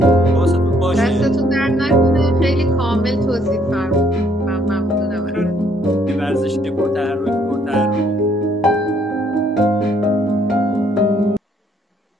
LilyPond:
<<
  \new Staff \with { instrumentName = "Felt piano" } { \time 4/4 \key f \minor \tempo 4 = 64 << { f''2 f''4. des''8 | f''4 ees''4 des''8 c''8 des''8 f''8 | aes''4 g''4 f''8 ees''8 f''8 ees''8 | } \\ { <aes' c''>2 <aes' c''>2 | aes'2 bes'2 | c''2 c''2 | } >> }
  \new Staff \with { instrumentName = "Felt piano" } { \clef bass \time 4/4 \key f \minor <f,, f,>16 c16 f'16 c16 aes16 c16 c'16 c16 <f,, f,>16 c16 f'16 c16 aes16 c8 c16 | f,16 aes16 c'16 aes16 c'16 aes16 f16 aes16 g,16 des'16 g'16 des'16 g'16 des'16 bes16 des'16 | aes,16 ees'16 aes'16 ees'16 aes'16 ees'16 c'16 ees'16 aes,16 aes16 c'16 aes16 c'16 aes16 g16 aes16 | }
>>